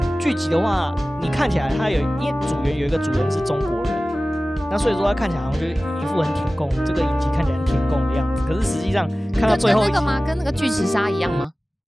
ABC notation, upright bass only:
X:1
M:4/4
L:1/8
Q:1/4=126
K:Cm
V:1 name="Upright bass" clef=bass
F,,4 C,, C,, _D,, D,, | C,,4 G,, G,, B,,, B,,, | E,,4 B,,, B,,,2 E,, | F,,4 C,, C,,2 F,, |
C,,4 G,, G,,2 C,, | C,,4 G,, G,,2 C,, |]